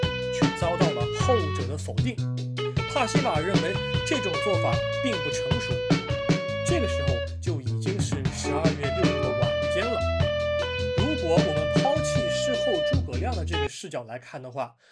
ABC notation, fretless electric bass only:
X:1
M:7/4
L:1/16
Q:1/4=153
K:A
V:1 name="Fretless electric bass" clef=bass
B,,,6 B,,,2 z2 A,,,2 F,,8 B,, z B,,6 | A,,,6 A,,,4 C,,2 A,,,6 A,,2 A,,,6 A,,, z | A,,,6 A,,,2 z2 G,,,2 E,,8 A,, z A,,6 | E,,,6 E,,,4 G,,,2 E,,,6 E,,2 E,,,6 E,,, z |
E,,,6 E,,,2 z2 D,,2 B,,,8 E,, z E,,6 |]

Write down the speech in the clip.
却遭到了后者的否定。帕西瓦尔认为这种做法并不成熟。这个时候就已经是十二月六日的晚间了。如果我们抛弃事后诸葛亮的这个视角来看的话，